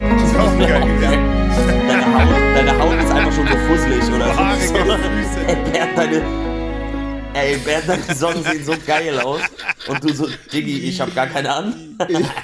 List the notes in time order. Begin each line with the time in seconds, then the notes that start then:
Already playing: G#3 E4 C#5
0.10 G#1 A#3
0.35 F#3 G#3 C#4
0.43 G#4
0.59 B3
0.84 G#1 G#3
1.08 C#4
1.23 D#5
1.32 G#1 F#3
1.57 B3
1.82 B3
2.06 A#3
2.18 D#2
2.30 G#1 C#4 G#4
2.55 B3
2.80 E4 A#4
3.03 C#4
3.28 D#4
3.52 B3
4.01 G#1 A#3
4.26 C#4
4.50 B3
4.67 E4
4.74 G#1 D#4
4.98 C#4
5.13 C#5 F#5
5.23 G#1 C#4
5.47 B3
5.73 F#4
5.96 A#3
6.20 G#1 C#4 E4
6.45 B3
6.70 C#4
6.94 C#4
7.09 B4
7.19 B3
7.42 B3
7.91 G#1 A#3 D#4
8.15 G#3 C#4
8.40 B3
8.65 G#1
8.82 F#4
8.89 C#4
9.03 D#5
9.38 B1 B3
9.87 G#2 A#3